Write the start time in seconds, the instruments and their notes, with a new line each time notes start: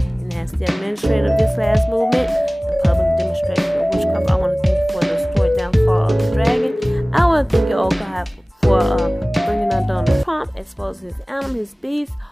Already playing: upright bass B1
0.31 closed hi-hat
0.53 upright bass D2
0.67 snare, closed hi-hat
1.03 upright bass C#2, upright piano A3 C#4 D4 B4, vibraphone C#5, closed hi-hat
1.28 vibraphone E5
1.39 upright bass B1, kick, closed hi-hat
1.43 vibraphone D5
1.64 vibraphone E5
1.75 kick, closed hi-hat
2.01 vibraphone F#5
2.12 vibraphone E5, snare, closed hi-hat
2.36 vibraphone D5
2.48 closed hi-hat
2.72 vibraphone C#5
2.84 upright bass E2, vibraphone E5, kick, closed hi-hat
3.20 vibraphone D5, closed hi-hat
3.43 upright bass F#2, vibraphone C#5
3.56 vibraphone D5, snare, closed hi-hat
3.80 vibraphone E5
3.92 upright bass E2, upright piano F#3 D4 E4 G#4, closed hi-hat
4.06 vibraphone D5
4.15 vibraphone C#5
4.28 upright bass D2, kick, closed hi-hat
4.64 vibraphone D5, kick, closed hi-hat
5.02 snare, closed hi-hat
5.37 vibraphone B4, kick, closed hi-hat
5.59 closed hi-hat
5.74 upright bass A1, vibraphone A4, kick, closed hi-hat
5.96 vibraphone C#5
6.09 upright piano A3 C#4 G#4 B4, closed hi-hat
6.32 upright bass C#2, vibraphone B4
6.45 vibraphone A4, snare, closed hi-hat
6.60 vibraphone A4
6.69 vibraphone G#4
6.82 upright bass B1, closed hi-hat
7.17 upright bass A1, kick, closed hi-hat
7.53 upright piano A3 C#4 G#4 B4, kick, closed hi-hat
7.90 snare, closed hi-hat
8.26 closed hi-hat
8.63 upright bass G#1, upright piano G#3 D#4 F#4 B4, vibraphone B4, kick, closed hi-hat
8.98 vibraphone C#5, closed hi-hat
9.22 upright bass A#1, vibraphone D#5
9.34 vibraphone F5, snare, closed hi-hat
9.71 upright bass G#1, vibraphone F#5, closed hi-hat
9.95 vibraphone D#5
10.07 upright bass C#2, upright piano B3 D4 F4 C#5, vibraphone C#5, kick, closed hi-hat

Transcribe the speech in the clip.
And as the administrator of this last movement and public demonstration of witchcraft, I want to thank you for the story downfall of the dragon. I want to thank you, oh God, for uh, bringing on Donald Trump, exposing his animal, his beast.